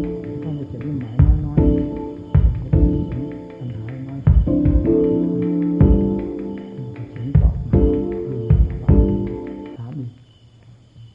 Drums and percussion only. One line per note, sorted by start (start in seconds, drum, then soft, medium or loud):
0.04 closed hi-hat medium
0.24 closed hi-hat soft
0.43 closed hi-hat soft
0.63 closed hi-hat soft
0.81 closed hi-hat medium
1.01 closed hi-hat soft
1.19 kick loud
1.19 closed hi-hat soft
1.39 closed hi-hat soft
1.58 kick medium
1.58 closed hi-hat medium
1.78 closed hi-hat soft
1.96 closed hi-hat soft
2.17 closed hi-hat soft
2.35 kick loud
2.35 closed hi-hat medium
2.55 closed hi-hat soft
2.73 kick loud
2.73 closed hi-hat soft
2.93 closed hi-hat soft
3.12 closed hi-hat medium
3.32 closed hi-hat soft
3.50 closed hi-hat soft
3.70 closed hi-hat soft
3.89 closed hi-hat medium
4.09 closed hi-hat soft
4.27 kick loud
4.27 closed hi-hat soft
4.47 closed hi-hat soft
4.65 kick medium
4.65 closed hi-hat medium
4.86 closed hi-hat soft
5.04 closed hi-hat soft
5.24 closed hi-hat soft
5.42 closed hi-hat medium
5.62 closed hi-hat soft
5.81 kick loud
5.81 closed hi-hat soft
6.01 closed hi-hat soft
6.19 closed hi-hat medium
6.39 closed hi-hat soft
6.58 closed hi-hat soft
6.78 closed hi-hat soft
6.96 closed hi-hat medium
7.16 closed hi-hat soft
7.34 kick loud
7.34 closed hi-hat soft
7.55 closed hi-hat soft
7.73 kick medium
7.73 closed hi-hat medium
7.93 closed hi-hat soft
8.12 closed hi-hat soft
8.32 closed hi-hat soft
8.50 kick medium
8.50 closed hi-hat medium
8.70 closed hi-hat soft
8.88 kick loud
8.88 closed hi-hat soft
9.08 closed hi-hat soft
9.27 closed hi-hat medium
9.47 closed hi-hat medium
9.66 closed hi-hat medium